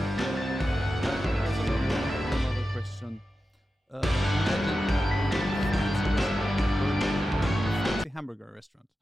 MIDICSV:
0, 0, Header, 1, 5, 480
1, 0, Start_track
1, 0, Tempo, 425834
1, 699, Time_signature, 4, 2, 24, 8
1, 9062, End_track
2, 0, Start_track
2, 0, Title_t, "Lead electric guitar"
2, 0, Program_c, 0, 29
2, 203, Note_on_c, 0, 81, 93
2, 270, Note_off_c, 0, 81, 0
2, 417, Note_on_c, 0, 81, 96
2, 660, Note_off_c, 0, 81, 0
2, 665, Note_on_c, 0, 78, 98
2, 908, Note_off_c, 0, 78, 0
2, 922, Note_on_c, 0, 78, 92
2, 1409, Note_on_c, 0, 76, 79
2, 1427, Note_off_c, 0, 78, 0
2, 1651, Note_off_c, 0, 76, 0
2, 1656, Note_on_c, 0, 74, 81
2, 1889, Note_off_c, 0, 74, 0
2, 1902, Note_on_c, 0, 74, 75
2, 2350, Note_off_c, 0, 74, 0
2, 2367, Note_on_c, 0, 76, 85
2, 2543, Note_off_c, 0, 76, 0
2, 2563, Note_on_c, 0, 71, 57
2, 2633, Note_off_c, 0, 71, 0
2, 2648, Note_on_c, 0, 74, 73
2, 3085, Note_off_c, 0, 74, 0
2, 4565, Note_on_c, 0, 74, 96
2, 4784, Note_on_c, 0, 78, 97
2, 4803, Note_off_c, 0, 74, 0
2, 5279, Note_off_c, 0, 78, 0
2, 5311, Note_on_c, 0, 78, 88
2, 5511, Note_off_c, 0, 78, 0
2, 5515, Note_on_c, 0, 79, 97
2, 5734, Note_off_c, 0, 79, 0
2, 5760, Note_on_c, 0, 83, 100
2, 5982, Note_on_c, 0, 81, 98
2, 5999, Note_off_c, 0, 83, 0
2, 6452, Note_off_c, 0, 81, 0
2, 6457, Note_on_c, 0, 79, 96
2, 6707, Note_off_c, 0, 79, 0
2, 6713, Note_on_c, 0, 78, 86
2, 6955, Note_off_c, 0, 78, 0
2, 6964, Note_on_c, 0, 76, 93
2, 7177, Note_off_c, 0, 76, 0
2, 7223, Note_on_c, 0, 74, 104
2, 8114, Note_off_c, 0, 74, 0
2, 8414, Note_on_c, 0, 73, 102
2, 8620, Note_off_c, 0, 73, 0
2, 8639, Note_on_c, 0, 78, 106
2, 9062, Note_off_c, 0, 78, 0
2, 9062, End_track
3, 0, Start_track
3, 0, Title_t, "Overdriven electric guitar"
3, 0, Program_c, 1, 29
3, 0, Note_on_c, 1, 43, 86
3, 0, Note_on_c, 1, 55, 100
3, 201, Note_off_c, 1, 43, 0
3, 205, Note_on_c, 1, 48, 86
3, 210, Note_off_c, 1, 55, 0
3, 218, Note_on_c, 1, 60, 115
3, 672, Note_off_c, 1, 48, 0
3, 677, Note_on_c, 1, 38, 79
3, 683, Note_off_c, 1, 60, 0
3, 688, Note_on_c, 1, 50, 88
3, 1162, Note_off_c, 1, 38, 0
3, 1168, Note_off_c, 1, 50, 0
3, 1169, Note_on_c, 1, 42, 84
3, 1183, Note_on_c, 1, 54, 109
3, 1409, Note_off_c, 1, 42, 0
3, 1414, Note_on_c, 1, 45, 92
3, 1415, Note_off_c, 1, 54, 0
3, 1432, Note_on_c, 1, 57, 87
3, 1892, Note_off_c, 1, 45, 0
3, 1901, Note_off_c, 1, 57, 0
3, 1917, Note_on_c, 1, 48, 89
3, 1923, Note_on_c, 1, 60, 98
3, 2142, Note_off_c, 1, 48, 0
3, 2146, Note_off_c, 1, 60, 0
3, 2146, Note_on_c, 1, 38, 85
3, 2162, Note_on_c, 1, 50, 99
3, 2619, Note_off_c, 1, 38, 0
3, 2627, Note_off_c, 1, 50, 0
3, 4558, Note_on_c, 1, 43, 98
3, 4584, Note_on_c, 1, 55, 95
3, 4585, Note_on_c, 1, 50, 97
3, 5026, Note_off_c, 1, 43, 0
3, 5030, Note_on_c, 1, 43, 73
3, 5032, Note_off_c, 1, 50, 0
3, 5046, Note_on_c, 1, 50, 87
3, 5054, Note_off_c, 1, 55, 0
3, 5059, Note_on_c, 1, 55, 91
3, 5269, Note_off_c, 1, 43, 0
3, 5273, Note_on_c, 1, 43, 83
3, 5274, Note_off_c, 1, 50, 0
3, 5288, Note_on_c, 1, 50, 88
3, 5298, Note_off_c, 1, 55, 0
3, 5302, Note_on_c, 1, 55, 92
3, 5490, Note_off_c, 1, 43, 0
3, 5497, Note_off_c, 1, 50, 0
3, 5503, Note_on_c, 1, 43, 95
3, 5509, Note_off_c, 1, 55, 0
3, 5510, Note_on_c, 1, 50, 102
3, 5522, Note_on_c, 1, 55, 98
3, 5972, Note_off_c, 1, 43, 0
3, 5986, Note_on_c, 1, 43, 93
3, 5989, Note_off_c, 1, 50, 0
3, 6001, Note_off_c, 1, 55, 0
3, 6003, Note_on_c, 1, 50, 82
3, 6015, Note_on_c, 1, 55, 104
3, 6213, Note_off_c, 1, 43, 0
3, 6214, Note_off_c, 1, 50, 0
3, 6226, Note_on_c, 1, 43, 94
3, 6228, Note_on_c, 1, 50, 88
3, 6230, Note_off_c, 1, 55, 0
3, 6244, Note_on_c, 1, 55, 102
3, 6466, Note_off_c, 1, 43, 0
3, 6473, Note_off_c, 1, 50, 0
3, 6479, Note_on_c, 1, 43, 95
3, 6486, Note_on_c, 1, 50, 103
3, 6488, Note_off_c, 1, 55, 0
3, 6502, Note_on_c, 1, 55, 95
3, 6935, Note_off_c, 1, 43, 0
3, 6943, Note_off_c, 1, 50, 0
3, 6948, Note_on_c, 1, 43, 85
3, 6956, Note_off_c, 1, 55, 0
3, 6957, Note_on_c, 1, 50, 84
3, 6969, Note_on_c, 1, 55, 88
3, 7177, Note_off_c, 1, 43, 0
3, 7190, Note_off_c, 1, 50, 0
3, 7190, Note_on_c, 1, 43, 92
3, 7200, Note_off_c, 1, 55, 0
3, 7204, Note_on_c, 1, 50, 88
3, 7214, Note_on_c, 1, 55, 86
3, 7410, Note_off_c, 1, 43, 0
3, 7423, Note_on_c, 1, 43, 107
3, 7425, Note_off_c, 1, 50, 0
3, 7430, Note_off_c, 1, 55, 0
3, 7439, Note_on_c, 1, 50, 109
3, 7444, Note_on_c, 1, 55, 102
3, 7865, Note_off_c, 1, 43, 0
3, 7879, Note_on_c, 1, 43, 93
3, 7880, Note_off_c, 1, 50, 0
3, 7888, Note_off_c, 1, 55, 0
3, 7894, Note_on_c, 1, 50, 86
3, 7902, Note_on_c, 1, 55, 96
3, 8101, Note_off_c, 1, 43, 0
3, 8105, Note_off_c, 1, 50, 0
3, 8115, Note_on_c, 1, 43, 102
3, 8118, Note_on_c, 1, 50, 100
3, 8121, Note_off_c, 1, 55, 0
3, 8134, Note_on_c, 1, 55, 101
3, 8350, Note_off_c, 1, 43, 0
3, 8353, Note_off_c, 1, 50, 0
3, 8355, Note_on_c, 1, 45, 86
3, 8362, Note_off_c, 1, 55, 0
3, 8374, Note_on_c, 1, 52, 93
3, 8375, Note_on_c, 1, 57, 104
3, 8822, Note_off_c, 1, 45, 0
3, 8827, Note_on_c, 1, 45, 81
3, 8835, Note_off_c, 1, 52, 0
3, 8840, Note_on_c, 1, 52, 89
3, 8842, Note_off_c, 1, 57, 0
3, 8847, Note_on_c, 1, 57, 100
3, 9062, Note_off_c, 1, 45, 0
3, 9062, Note_off_c, 1, 52, 0
3, 9062, Note_off_c, 1, 57, 0
3, 9062, End_track
4, 0, Start_track
4, 0, Title_t, "Picked electric bass"
4, 0, Program_c, 2, 34
4, 0, Note_on_c, 2, 31, 81
4, 166, Note_off_c, 2, 31, 0
4, 204, Note_on_c, 2, 36, 91
4, 658, Note_off_c, 2, 36, 0
4, 680, Note_on_c, 2, 26, 91
4, 1137, Note_off_c, 2, 26, 0
4, 1160, Note_on_c, 2, 30, 91
4, 1393, Note_off_c, 2, 30, 0
4, 1402, Note_on_c, 2, 33, 89
4, 1859, Note_off_c, 2, 33, 0
4, 1893, Note_on_c, 2, 36, 97
4, 2121, Note_off_c, 2, 36, 0
4, 2136, Note_on_c, 2, 26, 96
4, 2587, Note_off_c, 2, 26, 0
4, 4540, Note_on_c, 2, 31, 100
4, 4731, Note_off_c, 2, 31, 0
4, 4793, Note_on_c, 2, 31, 83
4, 4978, Note_off_c, 2, 31, 0
4, 5052, Note_on_c, 2, 28, 85
4, 5418, Note_off_c, 2, 28, 0
4, 5510, Note_on_c, 2, 31, 103
4, 5696, Note_off_c, 2, 31, 0
4, 5755, Note_on_c, 2, 31, 97
4, 5939, Note_off_c, 2, 31, 0
4, 5989, Note_on_c, 2, 31, 96
4, 6175, Note_off_c, 2, 31, 0
4, 6211, Note_on_c, 2, 26, 80
4, 6404, Note_off_c, 2, 26, 0
4, 6466, Note_on_c, 2, 31, 98
4, 6653, Note_off_c, 2, 31, 0
4, 6696, Note_on_c, 2, 35, 86
4, 6886, Note_off_c, 2, 35, 0
4, 6944, Note_on_c, 2, 31, 98
4, 7131, Note_off_c, 2, 31, 0
4, 7186, Note_on_c, 2, 31, 93
4, 7372, Note_off_c, 2, 31, 0
4, 7423, Note_on_c, 2, 31, 94
4, 7610, Note_off_c, 2, 31, 0
4, 7666, Note_on_c, 2, 38, 95
4, 7851, Note_off_c, 2, 38, 0
4, 7896, Note_on_c, 2, 31, 106
4, 8085, Note_off_c, 2, 31, 0
4, 8125, Note_on_c, 2, 38, 94
4, 8369, Note_off_c, 2, 38, 0
4, 8369, Note_on_c, 2, 33, 92
4, 8560, Note_off_c, 2, 33, 0
4, 8612, Note_on_c, 2, 33, 89
4, 8802, Note_off_c, 2, 33, 0
4, 8864, Note_on_c, 2, 31, 97
4, 9062, Note_off_c, 2, 31, 0
4, 9062, End_track
5, 0, Start_track
5, 0, Title_t, "Drums"
5, 204, Note_on_c, 9, 46, 55
5, 211, Note_on_c, 9, 38, 121
5, 317, Note_off_c, 9, 46, 0
5, 324, Note_off_c, 9, 38, 0
5, 682, Note_on_c, 9, 36, 118
5, 683, Note_on_c, 9, 46, 61
5, 795, Note_off_c, 9, 36, 0
5, 795, Note_off_c, 9, 46, 0
5, 1155, Note_on_c, 9, 46, 60
5, 1162, Note_on_c, 9, 38, 113
5, 1268, Note_off_c, 9, 46, 0
5, 1275, Note_off_c, 9, 38, 0
5, 1403, Note_on_c, 9, 36, 102
5, 1516, Note_off_c, 9, 36, 0
5, 1643, Note_on_c, 9, 46, 50
5, 1756, Note_off_c, 9, 46, 0
5, 1887, Note_on_c, 9, 36, 108
5, 2000, Note_off_c, 9, 36, 0
5, 2134, Note_on_c, 9, 46, 52
5, 2141, Note_on_c, 9, 38, 110
5, 2247, Note_off_c, 9, 46, 0
5, 2254, Note_off_c, 9, 38, 0
5, 2615, Note_on_c, 9, 36, 119
5, 2619, Note_on_c, 9, 49, 98
5, 2728, Note_off_c, 9, 36, 0
5, 2732, Note_off_c, 9, 49, 0
5, 4543, Note_on_c, 9, 49, 127
5, 4543, Note_on_c, 9, 57, 77
5, 4545, Note_on_c, 9, 36, 121
5, 4655, Note_off_c, 9, 49, 0
5, 4655, Note_off_c, 9, 57, 0
5, 4658, Note_off_c, 9, 36, 0
5, 5027, Note_on_c, 9, 57, 64
5, 5033, Note_on_c, 9, 38, 127
5, 5139, Note_off_c, 9, 57, 0
5, 5146, Note_off_c, 9, 38, 0
5, 5508, Note_on_c, 9, 36, 114
5, 5511, Note_on_c, 9, 57, 61
5, 5620, Note_off_c, 9, 36, 0
5, 5624, Note_off_c, 9, 57, 0
5, 5992, Note_on_c, 9, 57, 58
5, 5999, Note_on_c, 9, 38, 116
5, 6105, Note_off_c, 9, 57, 0
5, 6111, Note_off_c, 9, 38, 0
5, 6345, Note_on_c, 9, 36, 84
5, 6458, Note_off_c, 9, 36, 0
5, 6465, Note_on_c, 9, 36, 112
5, 6471, Note_on_c, 9, 57, 73
5, 6578, Note_off_c, 9, 36, 0
5, 6584, Note_off_c, 9, 57, 0
5, 6824, Note_on_c, 9, 36, 87
5, 6937, Note_off_c, 9, 36, 0
5, 6956, Note_on_c, 9, 57, 73
5, 6962, Note_on_c, 9, 38, 127
5, 7068, Note_off_c, 9, 57, 0
5, 7075, Note_off_c, 9, 38, 0
5, 7422, Note_on_c, 9, 36, 113
5, 7429, Note_on_c, 9, 57, 66
5, 7535, Note_off_c, 9, 36, 0
5, 7541, Note_off_c, 9, 57, 0
5, 7896, Note_on_c, 9, 57, 71
5, 7903, Note_on_c, 9, 38, 115
5, 8009, Note_off_c, 9, 57, 0
5, 8015, Note_off_c, 9, 38, 0
5, 8251, Note_on_c, 9, 36, 87
5, 8363, Note_off_c, 9, 36, 0
5, 8366, Note_on_c, 9, 57, 72
5, 8368, Note_on_c, 9, 36, 104
5, 8479, Note_off_c, 9, 57, 0
5, 8481, Note_off_c, 9, 36, 0
5, 8846, Note_on_c, 9, 57, 63
5, 8853, Note_on_c, 9, 38, 112
5, 8959, Note_off_c, 9, 57, 0
5, 8966, Note_off_c, 9, 38, 0
5, 9062, End_track
0, 0, End_of_file